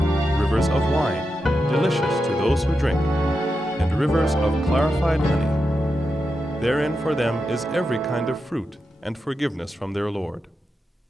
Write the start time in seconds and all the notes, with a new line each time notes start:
Already playing: C5
0.00 D#2 F3 G3 A#3 D4 G4 F5 A#5
0.15 D2
0.29 C#2
0.57 D2 E3 F#3 A3 C#4 E4 F#4 A4 E5 A5
1.44 D2 B2 F3 G#3 B3 C#4 F4 G#4 B4 C#5 G#5
1.61 D3
1.73 A#4
2.03 B4
2.48 D#2
2.62 C#2
2.89 D2 E3 F#3 A3 C#4 F#4 A4 F#5
3.79 E2
3.94 D3
4.08 D2 E3 G3 A3 C4 D4 E4 C5 G5
4.23 F4 D5
4.37 E4 C5
4.53 C4 A4
4.65 D#2 D#3 F3 G3 A#3 D4 D#4 A#4 F5
4.82 D2
4.95 C#2
5.19 D3 E3
5.24 D2 C#3 E3 F#3 A3 C#4 E4 A4 E5
5.29 C#4